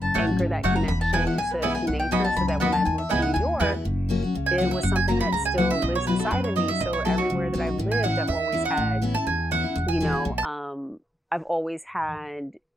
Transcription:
Already playing: F#2
0.02 A5
0.14 A1 F#3 A3 C#4 F#4 C#5 F#5
0.27 C#4 F#4
0.39 G#1 C#3
0.63 F#1 F#3 A3 C#4 F#4 C#5 F#5 C#6
0.76 A#5
0.88 E1 E2 B5
1.01 A5
1.13 E3 G#3 B3 E4 B4 G#5
1.27 F#5
1.38 B1 B2 G#5
1.51 B4
1.62 E3 G#3 B3 E4 B4 E5 G#5
1.75 B3 E4 G#5
1.87 B1 B2 F#5
2.00 G5
2.11 B1 F#3 B3 D#4 F#4 D#5 G#5 B5
2.24 D#4 F#4 A5
2.36 C#2 F#2 B5
2.48 G#5
2.60 D#2 F#3 B3 D#4 F#4 D#5 F#5 B5
2.72 D#4 F#4 A5
2.85 E2 G#5
2.98 E5
3.09 C#2 E3 G#3 B3 E4 B4 D#5 G#5
3.22 B3 E4 F#5
3.34 D#2 B2 G#5
3.60 E2 E3 G#3 B3 E4 B4 G#5
3.72 B3 E4
3.85 F#1 F#2
4.09 F#3 A#3 C#4 F#4
4.22 C#4 F#4
4.34 C#2 C#3
4.46 G#5
4.58 F#3 A#3 C#4 F#4 F#5
4.71 C#4 F#4 E5
4.83 F#1 F#2 F#5
4.96 G#5
5.08 F#3 A#3 C#4 F#4 A#5
5.21 C#4 F#4 B5
5.32 C#2 C#3 A#5
5.45 G#5
5.58 F#3 A#3 C#4 F#4 F#5
5.70 C#4 F#4 E5
5.82 B1 B2 D#5
5.95 C#5
6.07 F#3 B3 D#4 F#4 B4
6.18 D#4 F#4 A4
6.31 F#2 B4
6.44 C#5
6.56 F#3 B3 D#4 F#4 D#5
6.68 D#4 F#4 E5
6.80 B1 B2 D#5
6.93 C#5
7.05 F#3 B3 D#4 F#4 A4
7.17 D#4 F#4
7.29 C#2 F#2
7.54 B1 F#3 B3 D#4 F#4
7.67 D#4 F#4
7.78 A1 A2
7.91 G#5
8.03 E3 B3 C#4 E4 F#5
8.16 C#4 E4
8.27 E2 E5
8.52 E3 B3 C#4 E4
8.64 C#4 E4 F#5
8.77 A1 A2
9.02 E3 B3 C#4 E4
9.15 C#4 E4 A5
9.26 E2 G#5
9.51 E3 B3 C#4 E4 F#5
9.64 C#4 E4
9.76 E1 E2
9.88 G#5
10.00 E3 G#3 B3 F#4
10.13 B3 F#4
10.25 B1 B2
10.38 A5

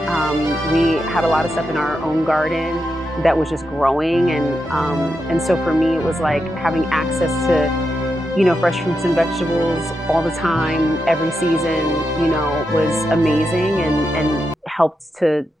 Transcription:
Already playing: B1 B2 G3 D4 F4 G4 D5 F5 D6
0.19 A4
0.45 G3 D4 G4 B4 G5
0.71 B4
0.79 A2
0.83 C4
0.88 F4
0.92 C4 F4 A4 C5
0.96 A1 A3 C4 A4 F5
1.21 F4 G4
1.30 G2
1.35 B3
1.39 E4
1.44 B3 E4 F4 A4 D5
1.48 G1 E3 A3 B3 G4 D6
1.73 B3 D4 F4 D5
1.82 C3
1.87 C4
1.91 E4
1.96 C4 E4 G4
2.00 C2 E3 C4 E4 C5 E5 C6
2.53 G5
3.05 A5
3.60 G5
4.10 C2 C3 C4 E4 C5
4.25 G3
4.38 F4
4.51 E4
4.65 E2 E3 E4 G4 E5
4.92 E5
5.05 G5
5.18 C2 C3 C4 A4 C5 E5
5.33 G5
5.46 G4 E5
5.73 E4 G4
5.99 F1 F2 F3 G3 F4
6.12 C4
6.25 F#1 F#2 C3 F#3 F#4
6.41 F#3
6.54 C2 C3 A3 C4 C5
6.67 D4
6.81 D4 F#4
6.94 A4
7.08 D5
7.21 F#5
7.34 C4 D5
7.48 F#5
7.60 D4 D5
7.74 A4
7.88 E4 F#4
8.01 A3
8.14 F#3 F#4
8.28 A3
8.40 B1 B2 G3 D4 G4 B4 G5 B5
8.55 B3 G5
8.68 G3 F4 B5
8.82 D4 G5
8.94 G4 E5 B5
9.10 G5
9.22 D5 B5
9.35 G5
9.48 A4 D5 B5
9.61 G5
9.74 G4 D5 B5
9.87 G4 G5
10.00 D4 B5
10.13 G3 G5
10.26 B3 G4 B5
10.41 G3 G5
10.53 C2 C3 E4 G4 G5 C6
10.68 E5
10.80 G3 C5 G5
10.95 E4 E5
11.08 E4 G4 G5
11.21 E5
11.35 F4 E5 G5
11.48 E5 G5
11.61 G4 E5 G5
11.74 E5 G5
11.88 E5 G5
12.01 G4 E5
12.14 E4 G5
12.28 G3 E5
12.41 C4 G5
12.54 G3 E5
12.67 A1 A2 E3 A3 C5 A5
12.81 E3 E5
12.94 A3 C5
13.07 E4 E5
13.20 C4 C5 E5
13.34 A4 E5
13.46 C5 E5
13.60 E5 C6
13.73 D2 D3 F3 D4 F4 D5
13.86 D4 F5
14.00 A3 F4 D5
14.12 F4 F5
14.26 G4 C5 D5
14.40 A4 F5

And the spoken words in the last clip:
Um, we had a lot of stuff in our own garden that was just growing, and um, and so for me, it was like having access to, you know, fresh fruits and vegetables all the time, every season. You know, was amazing and and helped to,